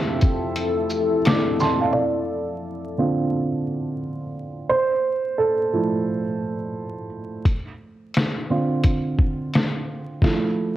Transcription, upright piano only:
0.00 1.18 F3 medium
0.00 1.20 C4 medium
0.00 1.22 G4 medium
0.00 1.23 A4 medium
0.00 1.25 E5 medium
0.00 1.61 A5 medium
0.00 1.60 C6 medium
1.26 1.58 D6 medium
1.60 1.79 A5 medium
1.60 1.79 C6 medium
1.81 2.13 F5 medium
1.81 2.13 A5 medium
1.93 3.96 D5 medium
2.98 3.46 D3 soft
2.98 3.46 C4 soft
2.98 3.47 F4 medium
4.69 5.34 C5 medium
5.38 7.07 A4 medium
5.73 6.21 F3 medium
5.73 6.22 A3 soft
5.73 6.22 E4 medium
8.50 8.98 D3 soft
8.50 8.98 C4 soft
8.50 8.98 F4 medium
10.23 10.76 F3 medium
10.23 10.76 A3 soft
10.23 10.76 E4 medium

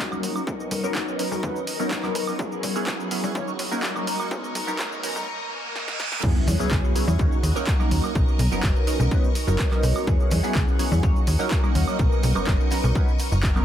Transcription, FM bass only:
0.23 0.33 D#2 medium
0.47 0.57 B1 medium
0.71 0.81 B1 loud
0.95 1.05 F#1 medium
1.31 1.41 B1 loud
1.79 1.88 F#1 medium
2.15 2.25 B1 loud
2.39 2.49 E2 medium
2.63 2.73 E2 loud
2.87 2.97 C#2 medium
3.24 3.33 E2 loud
3.35 3.45 D#2 medium
3.59 3.69 D#2 medium
4.07 4.17 D#2 medium
4.31 4.41 B1 medium
4.55 4.65 B1 loud
5.16 5.25 B1 loud
6.23 6.33 E2 loud
6.47 6.57 E2 loud
6.71 6.81 C#2 medium
7.08 7.17 E2 loud
7.19 7.29 D#2 medium
7.43 7.53 D#2 medium
7.91 8.01 D#2 medium
8.15 8.25 B1 loud
8.39 8.49 B1 loud
8.63 8.73 F#1 medium
9.00 9.09 B1 loud
9.48 9.57 F#1 medium
9.83 9.93 B1 loud
10.07 10.17 E2 loud
10.31 10.41 E2 loud
10.55 10.65 C#2 medium
10.92 11.01 E2 loud
11.03 11.13 D#2 medium
11.27 11.37 D#2 medium
11.75 11.85 D#2 medium
11.99 12.09 B1 loud
12.23 12.33 B1 loud
12.36 12.45 F#1 soft
12.47 12.57 F#1 medium
12.84 12.93 B1 loud
13.32 13.64 F#1 medium

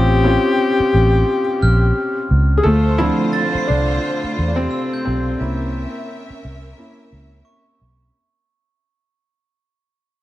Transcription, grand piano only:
0.00 0.20 C4 medium
0.00 0.20 C#4 medium
0.00 0.21 F4 medium
0.00 0.21 G4 medium
0.24 1.40 C4 medium
0.24 1.40 C#4 medium
0.24 1.41 F4 medium
0.24 1.41 G4 medium
2.58 2.64 G#4 medium
2.63 2.98 A3 medium
2.63 3.00 A4 loud
2.98 3.65 D3 medium
2.98 3.47 F3 medium
2.98 3.48 C4 medium
2.98 3.00 E4 loud
2.98 3.48 E4 medium
3.67 4.46 D3 medium
3.67 4.47 D4 medium
4.48 4.57 D4 medium
4.56 5.03 C3 medium
4.56 5.02 C4 loud
5.05 7.43 C3 medium
5.05 7.42 C4 medium
5.41 6.40 A#3 medium
5.41 6.40 C#4 medium
5.41 6.40 E4 medium
6.78 7.09 A#3 medium
6.78 7.09 C#4 soft
6.78 7.09 E4 medium

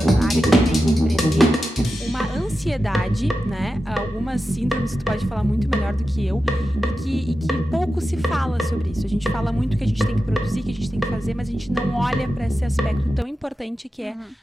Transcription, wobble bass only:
0.00 0.39 D#2 medium
0.43 0.50 D#2 loud
0.66 1.15 D#2 medium
1.18 1.49 D#2 medium
1.76 1.83 A#1 medium
1.85 3.37 G#1 medium
3.39 5.36 F#1 medium
5.38 6.90 C#2 medium
6.92 8.89 D#2 medium
8.90 10.43 G#1 medium
10.45 12.42 F#1 medium
12.44 13.22 C#2 medium

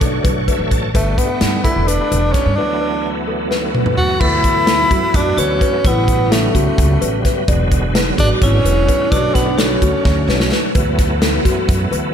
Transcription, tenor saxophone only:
0.00 0.24 D4 medium
0.96 1.19 A3 medium
1.18 1.63 B3 medium
1.64 1.89 E4 medium
1.87 2.34 D4 medium
2.32 2.57 C#4 medium
2.56 3.09 D4 medium
3.97 4.22 F#4 medium
4.20 5.17 E4 loud
5.15 5.41 D4 medium
5.39 5.88 C#4 medium
5.87 6.34 B3 loud
6.32 7.25 A3 medium
8.19 8.30 D4 loud
8.43 9.13 C#4 loud
9.11 9.36 D4 loud
9.34 9.59 B3 medium
9.58 10.51 C#4 medium

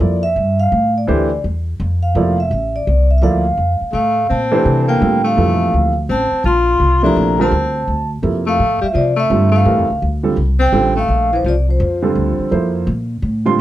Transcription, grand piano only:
0.00 0.21 F3 soft
0.00 0.20 A#3 soft
0.00 0.20 E4 soft
0.00 0.21 A4 soft
0.00 0.21 D5 medium
1.07 1.28 E3 medium
1.07 1.29 A3 medium
1.07 1.28 D4 medium
1.07 1.29 G4 medium
1.07 1.29 C5 medium
2.15 2.36 F3 medium
2.15 2.36 A#3 medium
2.15 2.36 E4 medium
2.15 2.36 A4 medium
2.15 2.36 D5 medium
3.22 3.43 F3 medium
3.22 3.43 A#3 medium
3.22 3.43 E4 medium
3.22 3.43 A4 medium
3.22 3.43 D5 medium
4.51 4.98 E3 medium
4.51 4.98 A3 medium
4.51 4.99 D4 medium
4.51 4.99 G4 medium
4.51 4.99 C5 medium
5.00 5.55 D3 medium
5.00 5.55 G3 soft
5.00 5.55 C4 soft
5.00 5.55 F4 soft
5.00 5.36 A4 medium
5.36 5.91 A#2 soft
5.36 5.91 C3 medium
5.36 5.91 E3 medium
5.36 5.91 F3 soft
5.36 5.92 A4 medium
7.03 7.36 C3 medium
7.03 7.36 F3 medium
7.03 7.37 A3 medium
7.03 7.36 A#3 medium
7.03 7.36 E4 medium
7.38 7.50 D3 medium
7.38 7.51 G3 medium
7.38 7.51 C4 medium
7.38 7.51 F4 medium
7.38 7.51 A#4 medium
8.22 8.58 C3 soft
8.22 8.59 F3 soft
8.22 8.59 A#3 soft
8.22 8.59 E4 soft
8.22 8.59 A4 medium
9.30 9.84 D3 medium
9.30 9.84 G3 soft
9.30 9.84 C4 soft
9.30 9.84 F4 soft
9.30 9.84 A4 medium
9.65 9.86 E3 medium
9.65 9.86 A3 soft
9.65 9.86 D4 soft
9.65 9.86 G4 soft
9.65 9.86 A#4 medium
10.23 10.35 D3 medium
10.23 10.36 G3 medium
10.23 10.36 C4 medium
10.23 10.36 F4 medium
10.23 10.36 A4 medium
10.72 10.93 D3 medium
10.72 10.93 G3 medium
10.72 10.93 C4 medium
10.72 10.93 F4 medium
10.72 10.94 A4 medium
12.02 12.48 D3 medium
12.02 12.49 G3 medium
12.02 12.49 C4 medium
12.02 12.49 F4 medium
12.02 12.49 A4 medium
12.51 12.87 F3 medium
12.51 12.87 A#3 medium
12.51 12.87 E4 medium
12.51 12.87 A4 soft
12.51 12.87 C5 medium
13.45 13.61 D3 medium
13.45 13.61 G3 medium
13.45 13.61 C4 medium
13.45 13.61 F4 medium
13.45 13.58 C6 medium

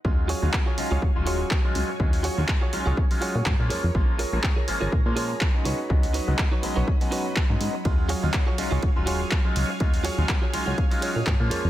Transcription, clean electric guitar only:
0.28 0.47 F4 loud
0.28 0.48 F#4 loud
0.28 0.48 G#4 loud
0.28 0.48 C#5 loud
0.66 0.77 F4 medium
0.66 0.78 F#4 medium
0.66 0.78 G#4 medium
0.66 0.78 C#5 loud
0.90 1.08 F4 medium
0.90 1.09 F#4 medium
0.90 1.09 G#4 medium
0.90 1.09 C#5 loud
1.26 1.57 F4 loud
1.26 1.57 F#4 loud
1.26 1.58 G#4 loud
1.26 1.58 C#5 loud
1.88 muted clean electric guitar stroke soft
2.23 2.43 F4 loud
2.23 2.43 F#4 loud
2.23 2.43 G#4 loud
2.23 2.43 C#5 loud
2.61 2.73 F4 medium
2.61 2.73 F#4 medium
2.61 2.73 G#4 medium
2.61 2.73 C#5 loud
2.86 3.04 F4 loud
2.86 3.04 F#4 medium
2.86 3.04 G#4 medium
2.86 3.04 C#5 loud
3.21 3.52 F4 loud
3.21 3.53 F#4 loud
3.21 3.53 G#4 loud
3.21 3.53 C#5 loud
3.69 4.10 F4 loud
3.69 4.10 G#4 medium
3.69 4.11 A#4 medium
3.69 4.11 C#5 loud
4.18 4.38 F4 loud
4.18 4.38 G#4 loud
4.18 4.38 A#4 loud
4.18 4.39 C#5 loud
4.56 4.68 F4 medium
4.56 4.68 G#4 medium
4.56 4.68 A#4 medium
4.56 4.68 C#5 loud
4.81 4.99 F4 loud
4.81 4.99 G#4 medium
4.81 4.99 A#4 medium
4.81 4.99 C#5 loud
5.16 5.47 F4 loud
5.16 5.48 G#4 loud
5.16 5.48 A#4 loud
5.16 5.48 C#5 loud
5.65 6.05 D#4 loud
5.65 6.05 F#4 medium
5.65 6.06 B4 medium
5.65 6.06 C#5 loud
6.13 6.33 D#4 loud
6.13 6.33 F#4 loud
6.13 6.33 B4 loud
6.13 6.34 C#5 loud
6.51 6.63 D#4 medium
6.51 6.63 F#4 medium
6.51 6.63 B4 medium
6.51 6.63 C#5 loud
6.75 6.94 D#4 medium
6.75 6.94 F#4 medium
6.75 6.94 B4 medium
6.75 6.95 C#5 loud
7.11 7.43 D#4 loud
7.11 7.43 F#4 loud
7.11 7.43 B4 loud
7.11 7.43 C#5 loud
7.73 muted clean electric guitar stroke soft
8.09 8.28 F4 loud
8.09 8.28 F#4 loud
8.09 8.29 G#4 loud
8.09 8.29 C#5 loud
8.46 8.58 F4 medium
8.46 8.58 F#4 medium
8.46 8.58 G#4 medium
8.46 8.59 C#5 loud
8.71 8.89 F4 medium
8.71 8.89 F#4 medium
8.71 8.89 G#4 medium
8.71 8.90 C#5 loud
9.06 9.38 F4 loud
9.06 9.38 F#4 loud
9.06 9.38 G#4 loud
9.06 9.38 C#5 loud
9.69 muted clean electric guitar stroke soft
10.04 10.23 F4 loud
10.04 10.23 F#4 loud
10.04 10.24 G#4 loud
10.04 10.24 C#5 loud
10.42 10.53 F4 medium
10.42 10.53 F#4 medium
10.42 10.54 G#4 medium
10.42 10.54 C#5 loud
10.53 10.66 G#5 medium
10.66 10.84 F4 medium
10.66 10.84 F#4 medium
10.66 10.85 G#4 medium
10.66 10.85 C#5 loud
10.66 10.77 F#5 medium
10.78 11.13 F5 medium
11.01 11.33 F4 loud
11.01 11.33 F#4 loud
11.01 11.33 G#4 loud
11.01 11.25 C#5 loud
11.16 11.26 D#5 medium
11.50 11.69 F4 medium
11.50 11.69 G#4 medium
11.50 11.69 A#4 medium
11.50 11.69 C#5 loud

